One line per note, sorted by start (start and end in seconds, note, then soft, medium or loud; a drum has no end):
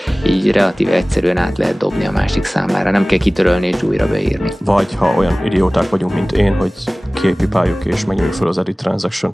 0.07 0.28 F1 loud
0.07 muted clean electric guitar stroke soft
0.07 kick loud
0.07 crash medium
0.22 0.32 A3 medium
0.22 0.33 D#4 medium
0.22 0.33 A4 medium
0.33 muted clean electric guitar stroke soft
0.33 closed hi-hat medium
0.48 0.57 A1 medium
0.48 muted clean electric guitar stroke medium
0.60 snare loud
0.60 clap medium
0.60 closed hi-hat medium
0.74 0.83 A1 medium
0.74 muted clean electric guitar stroke soft
0.85 1.00 A3 loud
0.85 0.99 D#4 loud
0.85 0.98 G4 loud
0.85 open hi-hat medium
0.99 1.09 F1 loud
0.99 muted clean electric guitar stroke soft
1.10 muted clean electric guitar stroke soft
1.10 kick medium
1.10 closed hi-hat loud
1.26 closed hi-hat medium
1.37 1.58 C2 medium
1.37 1.49 A3 medium
1.37 1.50 D#4 medium
1.37 1.50 A4 medium
1.37 kick loud
1.37 open hi-hat medium
1.52 muted clean electric guitar stroke soft
1.52 closed hi-hat soft
1.63 muted clean electric guitar stroke soft
1.63 snare medium
1.63 clap medium
1.63 closed hi-hat medium
1.79 muted clean electric guitar stroke soft
1.90 2.02 A1 medium
1.90 2.05 A3 medium
1.90 2.05 D#4 loud
1.90 2.04 G4 medium
1.90 open hi-hat medium
2.05 2.14 E1 medium
2.05 muted clean electric guitar stroke soft
2.16 2.37 F1 loud
2.16 muted clean electric guitar stroke soft
2.16 kick loud
2.16 closed hi-hat medium
2.30 2.41 A3 medium
2.30 2.42 D#4 medium
2.30 2.42 A4 medium
2.42 muted clean electric guitar stroke soft
2.42 closed hi-hat medium
2.57 2.66 G#1 medium
2.57 muted clean electric guitar stroke soft
2.69 snare loud
2.69 clap medium
2.69 closed hi-hat medium
2.83 2.92 A1 medium
2.83 muted clean electric guitar stroke soft
2.95 3.10 A3 medium
2.95 3.10 D#4 loud
2.95 3.09 G4 loud
2.95 open hi-hat medium
3.10 3.19 C2 medium
3.10 muted clean electric guitar stroke medium
3.21 3.33 D#2 medium
3.21 muted clean electric guitar stroke soft
3.21 kick loud
3.21 closed hi-hat medium
3.35 closed hi-hat medium
3.47 3.59 F2 medium
3.47 3.58 A3 medium
3.47 3.59 D#4 medium
3.47 3.59 A4 medium
3.47 kick loud
3.47 open hi-hat medium
3.61 muted clean electric guitar stroke medium
3.61 closed hi-hat soft
3.72 3.94 F1 loud
3.72 muted clean electric guitar stroke soft
3.72 snare loud
3.72 clap medium
3.72 closed hi-hat medium
3.87 muted clean electric guitar stroke soft
3.99 4.11 A1 medium
3.99 4.14 A3 medium
3.99 4.14 D#4 medium
3.99 4.13 G4 loud
3.99 kick loud
3.99 open hi-hat medium
4.14 muted clean electric guitar stroke soft
4.26 4.47 F1 loud
4.26 muted clean electric guitar stroke medium
4.26 kick loud
4.26 closed hi-hat medium
4.40 4.50 A3 medium
4.40 4.51 D#4 medium
4.40 4.52 A4 medium
4.51 muted clean electric guitar stroke soft
4.51 closed hi-hat medium
4.66 4.76 A1 medium
4.66 muted clean electric guitar stroke medium
4.79 snare loud
4.79 clap medium
4.79 closed hi-hat medium
4.92 5.02 A1 loud
4.92 muted clean electric guitar stroke soft
5.03 5.24 A3 loud
5.03 5.19 D#4 medium
5.03 5.17 G4 loud
5.03 open hi-hat medium
5.18 5.28 F1 loud
5.18 muted clean electric guitar stroke medium
5.29 5.51 A3 medium
5.29 5.51 D#4 medium
5.29 5.52 G4 loud
5.29 kick loud
5.29 closed hi-hat medium
5.56 5.77 C2 medium
5.56 muted clean electric guitar stroke soft
5.56 kick loud
5.56 open hi-hat medium
5.70 5.81 A3 soft
5.70 5.81 D#4 medium
5.70 5.80 G4 medium
5.70 closed hi-hat soft
5.81 muted clean electric guitar stroke soft
5.81 snare loud
5.81 clap medium
5.81 closed hi-hat medium
5.97 muted clean electric guitar stroke soft
6.09 6.21 A1 medium
6.09 6.24 A3 medium
6.09 6.24 D#4 loud
6.09 6.23 G4 loud
6.09 open hi-hat medium
6.24 6.33 G1 medium
6.24 muted clean electric guitar stroke soft
6.35 6.56 G#1 loud
6.35 muted clean electric guitar stroke soft
6.35 kick loud
6.35 closed hi-hat medium
6.50 6.60 C4 medium
6.50 6.61 F#4 medium
6.50 6.61 C5 medium
6.61 muted clean electric guitar stroke soft
6.61 open hi-hat medium
6.76 6.86 A#1 medium
6.76 muted clean electric guitar stroke medium
6.88 snare loud
6.88 clap medium
6.88 closed hi-hat medium
7.03 7.12 C2 loud
7.03 muted clean electric guitar stroke soft
7.13 7.29 C4 medium
7.13 7.29 F#4 loud
7.13 7.28 A#4 loud
7.13 open hi-hat medium
7.29 7.38 D#2 loud
7.29 muted clean electric guitar stroke soft
7.40 7.55 G#2 loud
7.40 muted clean electric guitar stroke medium
7.40 kick loud
7.40 closed hi-hat medium
7.54 7.64 A#2 medium
7.54 closed hi-hat medium
7.66 7.78 C4 medium
7.66 7.78 F#4 medium
7.66 7.79 C5 medium
7.66 kick loud
7.66 open hi-hat medium
7.80 7.90 D#2 medium
7.80 muted clean electric guitar stroke soft
7.80 closed hi-hat soft
7.92 8.04 G#2 loud
7.92 muted clean electric guitar stroke soft
7.92 snare loud
7.92 clap medium
7.92 closed hi-hat medium
8.07 8.17 G#1 medium
8.07 muted clean electric guitar stroke soft
8.18 8.40 C4 medium
8.18 8.33 F#4 medium
8.18 8.32 A#4 loud
8.18 kick loud
8.18 open hi-hat medium
8.33 8.43 E1 medium
8.33 muted clean electric guitar stroke soft